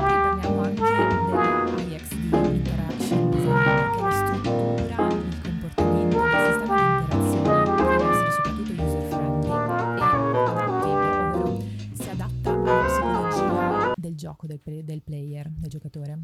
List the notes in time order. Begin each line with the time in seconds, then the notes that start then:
0.00 G4
0.09 D#2, ride
0.43 G2 D#3 G3 A#3 C#4 G4, hi-hat pedal, ride
0.64 ride
0.77 G#2 A#4, ride
0.98 F#3 A#3 B3 D#4 G#4
1.10 F#2, hi-hat pedal, ride
1.32 A#3 B3 D#4 F4 F#4 G#4
1.44 F2, ride
1.66 snare
1.78 D#2, hi-hat pedal, ride
1.99 ride
2.11 D2, ride
2.32 F3 G#3 C4 D4 G#4, snare
2.44 C2, hi-hat pedal, ride
2.65 snare, ride
2.78 G1
2.89 snare
3.00 snare
3.11 B1 F3 G3 B3 D4 F4, snare, hi-hat pedal
3.32 kick, crash
3.44 C2 A#4
3.55 snare
3.65 D#3 G3 A#3 C4 G4, snare
3.77 G#1, hi-hat pedal, ride
3.98 G4, ride
4.11 G1, ride
4.32 snare
4.44 A#1 D#3 G3 A#3 C4 F4, hi-hat pedal, ride
4.78 F2, ride
4.98 F3 G#3 C4 D#4 G#4
5.10 D#2, hi-hat pedal, ride
5.32 ride
5.45 D2, ride
5.66 muted upright bass stroke
5.78 F2 F3 G#3 A#3 D4 G#4, hi-hat pedal, ride
6.11 D#2 A#4, ride
6.32 D#3 G3 A#3 D4 G4, muted upright bass stroke, ride
6.44 D2, hi-hat pedal, ride
6.66 G4, ride
6.78 C2, ride
7.11 G2 E3 G3 A#3 C4 D4, hi-hat pedal, ride
7.23 snare
7.33 snare, ride
7.45 F2 F3 G#3 C4 D#4 G#4 D#5, ride
7.66 G4, ride
7.78 D#2 F3 G#3 C4 D#4 G#4 C5, hi-hat pedal, ride
7.99 D5, snare, ride
8.11 A#1
8.33 muted upright bass stroke
8.44 D2, hi-hat pedal, ride
8.66 ride
8.78 D#2 D#3 A#3 D4 G4, open hi-hat
9.11 D#3 A#3 D4 G4, closed hi-hat
9.45 D2 A#2 D4, open hi-hat
9.68 F2 F4
9.78 A#2 A#4, closed hi-hat
10.00 B2 D3 D5, open hi-hat
10.12 A#2 C#3 E3 A#3 C#4 G#4 C#5, open hi-hat
10.33 B2 B4
10.46 G#2 G#4, closed hi-hat
10.67 F#2 F#4, open hi-hat
10.79 D#2 G2 G4, open hi-hat
11.01 snare
11.13 closed hi-hat
11.34 F#3 A#3 B3 F4, open hi-hat
11.46 G#1, open hi-hat
11.79 closed hi-hat
11.92 A#1
12.00 G1, snare, open hi-hat
12.12 B1, open hi-hat
12.46 F#3 A#3 B3 G#4, closed hi-hat
12.66 B2 B4, open hi-hat
12.80 D2 C3, open hi-hat
12.84 C5
13.01 A#2 A#4
13.14 G#2 G#4, closed hi-hat
13.26 F2
13.35 D2 G2 F3 B3 D4 G4, open hi-hat
13.47 G1 F2 F4, open hi-hat
13.70 G#2 G#4
13.81 B2 B4, closed hi-hat